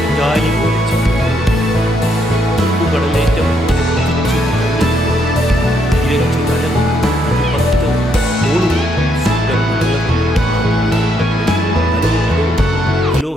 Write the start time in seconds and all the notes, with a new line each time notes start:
Already playing: A2 A3 E4 G#4 A4 B4 C#5 G#5 B5 C#6
0.08 D2 A2 E3 A3 B3 C#4 G#4
0.35 A1 A2 E3 A3 E4 A4 C#6, snare, open hi-hat
0.63 A1 A2 E3 A3 B3 B4 C#5
0.91 A1 A2 E3 A3 G#4 C#5, open hi-hat
1.05 kick
1.19 E1 A2 E3 A3 B3 C#4 E4 A5
1.47 A1 A2 E3 A3 A4 F#5, kick, open hi-hat
1.74 A1 A2 E3 A3 C#4 E4 B4
2.02 A1 A2 E3 A3 G#4 A4, open hi-hat
2.30 A1 A2 E3 A3 B3 C#4 G#4
2.58 F#2 A2 E3 A3 E4 A4, snare, open hi-hat
2.85 E2 A2 E3 A3 B3 B4 C#5
3.13 A1 A2 E3 G#3 A3 G#4 C#5, open hi-hat
3.27 kick
3.41 E2 A2 E3 A3 B3 C#4 E4
3.68 E1 E2 B2 E3 A4 E5 F#5 D6, kick, crash
3.96 E1 E2 B2 E3 D4 B4 E5
4.24 B1 E2 B2 E3 A3 A4 G#5, open hi-hat
4.52 A1 E2 B2 E3 A3 D4 G#4
4.80 E1 E2 B2 E3 D4 E4 A4 A5, snare, open hi-hat
5.07 E1 E2 B2 E3 B3 B4
5.35 E1 E2 B2 E3 A3 A4 D5, open hi-hat
5.50 kick, snare
5.63 B1 E2 B2 E3 A3 D4 F#4
5.91 E1 E2 B2 E3 A4 F#5, kick, open hi-hat
6.19 E1 E2 B2 E3 D4 B4
6.46 E1 E2 B2 E3 A3 A4, open hi-hat
6.74 E1 E2 B2 E3 A3 D4 G#4
7.02 D2 E2 B2 E3 D4 E4 A4, snare, open hi-hat
7.31 B1 E2 B2 E3 B3 B4
7.58 E1 E2 B2 E3 A3 A4 D5, open hi-hat
7.73 kick
7.86 B1 E2 B2 E3 A3 D4 F#4
8.14 A1 A2 E3 A3 B4 F#5, kick, crash
8.41 A1 A2 E3 A3 C#4 E4 G#4 E5
8.69 E2 A2 E3 A3 G#4 A4 G#5, crash
8.97 D2 A2 E3 A3 B3 C#4 B4
9.25 A1 A2 E3 A3 E4 G#4 A5, snare, crash
9.52 A1 A2 E3 A3 B3 B4 C#5 F#5
9.80 A1 A2 E3 A3 G#4 B4 G#5, crash
10.08 E1 A2 E3 A3 B3 C#4 A4
10.36 A1 A2 E3 A3 B4 F#5, kick, crash
10.64 A1 A2 E3 A3 C#4 E4 G#4
10.91 A1 A2 E3 A3 G#4 A4 E5, crash
11.18 A1 A2 E3 A3 B3 C#4 B4 G#5
11.46 F#2 A2 E3 A3 E4 G#4 A5, snare, crash
11.74 E2 A2 E3 A3 B3 B4 C#5
12.02 A1 A2 E3 G#3 A3 G#4 B4, crash
12.30 E2 A2 E3 A3 B3 C#4 A4
12.57 F#1 F#2 C#3 F#3 A4 F#5, kick, crash
12.86 F#1 F#2 C#3 F#3 C#4 E4 F#4
13.13 C#2 F#2 C#3 F#3 A4, crash